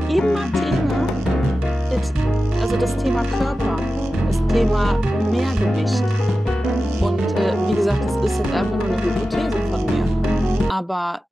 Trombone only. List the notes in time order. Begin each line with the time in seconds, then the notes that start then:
0.01 D#4
0.19 C#4
2.15 D#4
2.52 F4
2.88 C#4
3.06 F4
3.59 A3
3.78 A#3
3.95 C#4
4.13 D#4
4.32 E4
4.50 F4
4.68 G#4
4.85 A#4
5.03 G4
5.21 G#4
5.33 F4
5.46 C4
5.57 G#3
5.75 A#3
5.92 B3
6.64 B3
6.83 D4
7.00 F4
7.19 A4
7.37 A#4
7.55 F#4
7.74 F4
7.91 G#4
8.09 A#4
8.26 F#4
8.45 C#4
8.62 A3
9.52 G#4
9.70 F#4
9.88 F4
10.06 E4
10.24 D#4
10.43 F#4
10.60 A#4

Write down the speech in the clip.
immer Hm. Thema, das- also das Thema Körper, das Thema Mehrgewicht. Mhm. Und äh, wie gesagt, das ist jetzt einfach nur eine Hypothese von mir. Aber